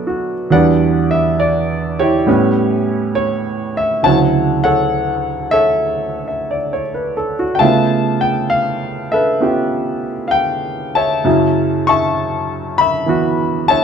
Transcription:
0.00 0.50 B2 soft
0.00 0.51 F#3 soft
0.00 0.51 A3 soft
0.00 0.52 B3 soft
0.00 0.50 D4 soft
0.00 0.52 E4 soft
0.00 0.07 F#4 soft
0.00 0.53 A4 soft
0.00 0.52 B4 soft
0.00 0.51 D5 medium
0.07 0.69 F#4 soft
0.50 2.27 E2 medium
0.50 2.28 E3 soft
0.50 2.26 G3 soft
0.50 2.28 D4 medium
0.50 2.24 B4 medium
0.50 1.38 D5 medium
0.50 0.66 F#5 medium
1.11 1.37 E5 medium
1.40 2.02 D5 medium
1.99 3.73 E4 medium
1.99 3.73 G4 medium
1.99 3.12 C#5 medium
2.26 4.04 A2 medium
2.26 4.04 G3 medium
2.26 4.05 B3 soft
2.26 4.05 C#4 medium
3.15 3.78 C#5 medium
3.77 4.06 E5 medium
4.03 7.60 D2 soft
4.03 7.58 C#3 soft
4.03 7.62 F#3 soft
4.03 4.63 C#5 medium
4.03 4.62 F#5 medium
4.03 4.17 A5 medium
4.08 7.63 E4 soft
4.64 5.52 A4 medium
4.64 5.51 C#5 medium
4.64 5.55 F#5 medium
5.51 7.15 A4 medium
5.51 6.72 C#5 medium
5.51 6.26 E5 medium
6.28 6.55 E5 soft
6.51 6.82 D5 soft
6.73 7.15 C#5 soft
6.94 7.33 B4 soft
7.17 7.44 A4 soft
7.39 7.70 F#4 soft
7.55 7.60 G5 medium
7.59 11.24 C#3 soft
7.59 11.25 A3 soft
7.59 9.39 B3 soft
7.59 9.10 E5 medium
7.59 8.48 F5 medium
7.59 8.17 A5 medium
7.64 9.40 F4 soft
8.21 8.51 G5 medium
8.50 8.64 F5 medium
9.12 10.92 A4 medium
9.12 10.93 B4 medium
9.12 10.32 E5 medium
9.40 11.25 B3 soft
9.40 11.25 C#4 soft
9.40 11.26 F4 soft
9.40 11.26 G4 soft
10.28 10.33 F5 medium
10.28 10.91 G5 medium
10.95 12.75 C#5 medium
10.95 11.87 E5 medium
10.95 11.83 A5 medium
11.24 13.84 F#2 medium
11.24 13.84 C#3 soft
11.24 13.84 F#3 soft
11.24 13.84 E4 medium
11.87 12.79 E5 medium
11.87 13.66 A5 medium
11.87 12.74 C#6 medium
12.78 13.69 E5 medium
12.78 13.72 B5 medium
13.06 13.84 E3 soft
13.06 13.84 B3 soft
13.06 13.84 F#4 soft
13.68 13.84 C#5 medium
13.68 13.84 E5 medium
13.68 13.84 A5 medium

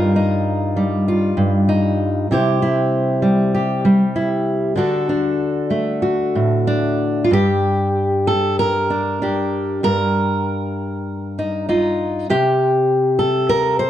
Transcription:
0.00 1.36 G2 medium
0.00 0.76 G3 soft
0.00 0.15 D#4 soft
0.00 1.07 F4 soft
0.00 2.29 A#4 medium
0.16 1.67 D#4 soft
0.76 3.21 G3 medium
1.08 2.27 F4 medium
1.37 2.30 G2 medium
1.69 2.27 D#4 medium
2.31 4.73 C3 medium
2.31 2.61 E4 soft
2.31 3.53 G4 medium
2.31 4.75 C5 medium
2.62 4.14 E4 medium
3.22 3.84 G3 medium
3.54 4.74 G4 medium
3.85 4.73 G3 medium
4.16 4.73 E4 medium
4.76 7.30 D3 medium
4.76 5.08 D4 soft
4.76 6.01 F#4 soft
4.76 7.32 A4 medium
5.09 6.66 D4 soft
5.70 7.27 A3 soft
6.02 7.24 F#4 soft
6.35 7.28 A2 medium
6.67 7.28 D4 medium
7.24 7.31 F4 medium
7.31 9.82 G2 medium
7.31 8.90 G4 medium
8.27 8.58 A4 medium
8.59 9.83 A#4 medium
8.90 9.21 D4 soft
9.22 9.80 D4 soft
9.22 11.69 G4 soft
9.83 12.29 G2 medium
9.83 12.30 A#4 medium
11.39 11.68 D#4 soft
11.69 12.26 D#4 soft
11.69 12.26 F4 soft
12.30 13.90 C3 medium
12.30 13.84 G4 medium
13.19 13.90 A4 medium
13.49 13.79 A#4 medium
13.79 13.90 C5 medium

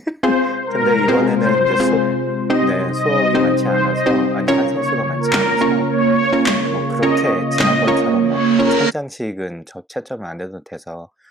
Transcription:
0.23 4.44 C3 medium
0.23 2.48 G#3 medium
0.23 0.73 C4 medium
0.23 2.48 F4 medium
0.23 0.74 F4 medium
0.23 0.74 G#4 medium
0.23 0.37 C5 loud
0.23 4.44 C5 medium
0.23 0.74 C5 medium
0.67 1.06 A#4 medium
1.08 1.51 C4 medium
1.08 1.51 F4 medium
1.08 1.51 G#4 medium
1.08 1.51 C5 medium
1.37 1.61 C5 medium
1.65 1.78 C5 medium
1.80 2.21 C4 medium
1.80 2.21 F4 medium
1.80 2.21 G#4 medium
1.80 2.21 C5 medium
2.50 4.46 G3 medium
2.50 3.00 C4 medium
2.50 4.46 D#4 medium
2.50 3.00 D#4 medium
2.50 3.00 G4 medium
2.50 3.00 C5 medium
2.50 2.63 D#5 loud
2.93 3.32 D#5 medium
3.35 3.77 C4 medium
3.35 3.77 D#4 medium
3.35 3.77 G4 medium
3.35 3.77 C5 medium
3.63 3.88 C5 medium
3.92 4.05 D#5 medium
4.06 4.47 C4 medium
4.06 4.47 D#4 medium
4.06 4.47 G4 medium
4.06 4.47 C5 medium
4.48 8.91 C#3 medium
4.48 8.91 A#3 medium
4.48 5.39 C#4 loud
4.48 5.39 F4 medium
4.48 8.91 F4 medium
4.48 5.39 A#4 medium
4.48 8.91 C#5 medium
4.48 5.39 C#5 loud
4.76 4.89 C#5 loud
5.20 5.59 A#4 medium
5.33 snare medium
5.33 clap loud
5.61 6.03 C#4 medium
5.61 6.03 F4 medium
5.61 6.04 A#4 medium
5.61 6.04 C#5 medium
5.89 6.14 C#5 medium
6.18 6.31 C#5 medium
6.33 6.73 C#4 medium
6.33 6.73 F4 medium
6.33 6.74 A#4 medium
6.33 6.74 C#5 medium
6.46 snare medium
6.46 clap loud
7.03 7.53 C#4 medium
7.03 7.53 F4 medium
7.03 7.53 A#4 medium
7.03 7.53 C#5 medium
7.03 7.16 D#5 loud
7.46 7.85 D#5 medium
7.59 snare medium
7.59 clap loud
7.87 8.30 C#4 medium
7.87 8.30 F4 medium
7.87 8.30 A#4 medium
7.87 8.30 C#5 medium
8.16 reverse cymbal medium
8.31 8.43 C#5 medium
8.59 8.91 C#4 medium
8.59 8.91 F4 medium
8.59 8.91 A#4 medium
8.59 8.71 A#4 medium
8.59 8.91 C#5 medium
8.73 8.86 A#4 medium

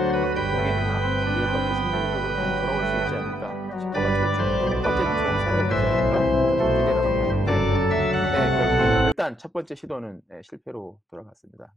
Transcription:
0.00 0.23 D2 medium
0.00 0.22 D3 medium
0.00 0.23 F#3 medium
0.00 0.22 F#4 medium
0.13 0.32 B4 medium
0.36 3.06 G1 medium
0.36 3.06 G2 medium
0.36 0.55 G3 medium
0.36 3.06 B4 medium
0.36 3.06 G5 medium
0.58 0.77 A3 medium
0.80 0.99 B3 medium
1.03 1.22 C4 medium
1.26 1.45 D4 medium
1.48 1.67 C4 medium
1.70 1.89 B3 medium
1.93 2.12 A3 soft
2.15 2.34 G3 medium
2.37 2.56 F#3 soft
2.59 2.79 G3 medium
2.82 3.01 A3 medium
3.04 3.32 B3 medium
3.50 3.69 G3 medium
3.72 3.92 F#3 soft
3.94 4.22 G1 medium
3.94 4.22 G2 medium
3.94 4.71 G3 medium
3.94 4.22 B4 medium
3.94 4.71 D5 medium
4.39 4.58 A1 medium
4.39 4.58 A2 medium
4.39 4.66 C5 medium
4.61 4.81 B1 medium
4.61 4.80 B2 medium
4.84 5.11 D2 medium
4.84 5.11 D3 medium
4.84 5.03 B3 medium
4.84 5.59 B4 medium
4.84 5.59 D5 medium
5.05 5.24 A3 medium
5.27 5.55 G1 medium
5.27 5.55 G2 medium
5.27 5.46 G3 medium
5.49 5.68 F#3 medium
5.70 5.90 A1 medium
5.70 5.90 A2 medium
5.70 6.47 E3 medium
5.70 6.13 C5 medium
5.70 5.98 E5 medium
5.92 6.12 B1 medium
5.92 6.12 B2 medium
6.15 6.43 C2 medium
6.15 6.43 C3 medium
6.15 7.30 C5 medium
6.60 6.87 B1 medium
6.60 6.87 B2 medium
6.60 6.87 A3 medium
7.04 7.23 A1 medium
7.04 7.23 A2 medium
7.04 7.32 G3 medium
7.26 7.45 G1 medium
7.26 7.45 G2 medium
7.47 7.75 F#1 medium
7.47 7.75 F#2 medium
7.47 8.23 F#3 medium
7.47 8.99 A4 medium
7.47 7.75 D5 medium
7.91 8.19 D2 medium
7.91 8.19 D3 medium
7.91 8.10 E5 medium
8.13 9.09 F#5 medium
8.35 8.55 C2 medium
8.35 8.55 C3 medium
8.35 8.63 A3 medium
8.58 8.77 B1 medium
8.58 8.77 B2 medium
8.79 9.07 A1 medium
8.79 9.07 A2 medium
8.79 9.07 C4 medium

